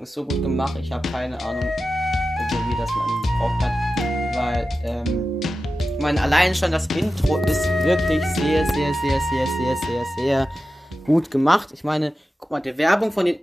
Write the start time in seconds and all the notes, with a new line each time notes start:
0.30 D#2 F#3 C#4 F4 G#4, kick, closed hi-hat
0.67 closed hi-hat
1.04 C#2, snare, closed hi-hat
1.36 F5, closed hi-hat
1.43 D#5
1.62 muted upright bass stroke, kick
1.77 D#2 F#5, closed hi-hat
2.13 kick, closed hi-hat
2.37 G#5
2.49 A1 A#5, snare, closed hi-hat
2.72 kick
2.88 C6, closed hi-hat
3.08 closed hi-hat
3.24 A#1 A#5, kick, closed hi-hat
3.60 G#5, kick, closed hi-hat
3.96 C2 G#3 D4 F4 A#4, snare, closed hi-hat
4.00 F5
4.33 closed hi-hat
4.55 kick
4.71 D2, closed hi-hat
5.05 G#3 D4 F4 C5, kick, closed hi-hat
5.42 D2, snare, closed hi-hat
5.64 G#4 F5, kick
5.80 F4 D5, kick, closed hi-hat
6.01 D4 A#4, closed hi-hat
6.16 D#2, kick, closed hi-hat
6.53 closed hi-hat
6.90 F#2, snare, closed hi-hat
7.23 C#4 F4 F#4 D5, closed hi-hat
7.28 G#4 D#5
7.47 kick
7.63 F2, closed hi-hat
7.99 kick, closed hi-hat
8.23 F#5
8.35 D2 F#3 C#4 F4 G#4, snare, closed hi-hat
8.39 G#5
8.57 kick
8.74 A#5, closed hi-hat
8.94 closed hi-hat
9.09 D#2, kick, closed hi-hat
9.45 F#3 C#4 F4 G#4, closed hi-hat
9.82 F2, snare, closed hi-hat
10.18 closed hi-hat
10.40 kick
10.55 C#2, closed hi-hat
10.90 F#3 C#4 F4 A#4, kick, closed hi-hat
11.28 D#2, snare, closed hi-hat
11.50 kick
11.65 kick, open hi-hat
11.87 closed hi-hat